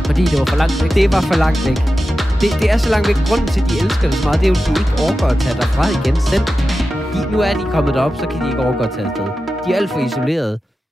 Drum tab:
HH |xxoxxxoxxxoxxxox|xxoxxxoxxxoxxxox|xxoxxxoxxxoxxxox|xxoxxxoxxxoxxxox|
CP |----x-------x---|----x-------x---|----x-------x---|----x-------x---|
SD |----------------|----------------|----------------|-------------ooo|
CG |-o----o--------o|-o-----------o-o|-o----o--------o|-o----o------o-o|
BD |o---o---o---o---|o---o---o---o---|o---o---o---o---|o---o---o---o---|

HH |----------------|----------------|
CP |----------------|----------------|
SD |----------------|----------------|
CG |----------------|----------------|
BD |----------------|----------------|